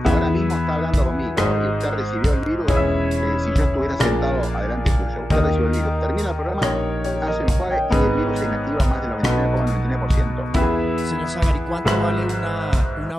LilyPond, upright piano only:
<<
  \new Staff \with { instrumentName = "Upright piano" } { \time 6/8 \key dis \phrygian \tempo 4. = 46 << { r2. | r2. | r2 <g' cis''>16 <ais' dis''>8 <cis'' g''>16~ | <cis'' g''>16 r2 r8. |
r2. | } \\ { <b e' gis' b' e''>4 r8 <dis' fis' gis' bis' dis''>4 r8 | <cis' e' gis' cis'' dis'' e''>4 r8 <d' eis' gis' ais' d''>4 r8 | <ais dis' g' ais' dis''>4 r8 <ais dis' g' ais' cis''>4 r8 | <b dis' gis' b' dis''>4 r8 <dis' fis' a' b' dis''>4 r8 |
<b e' g' gis' b' e''>4 r8 <fis' gis' b' bis' e''>4 r8 | } >> }
  \new Staff \with { instrumentName = "Upright piano" } { \clef bass \time 6/8 \key dis \phrygian e4. gis,4. | e4. ais,4. | dis4. r4. | gis,4. b,4. |
e4. gis,4. | }
>>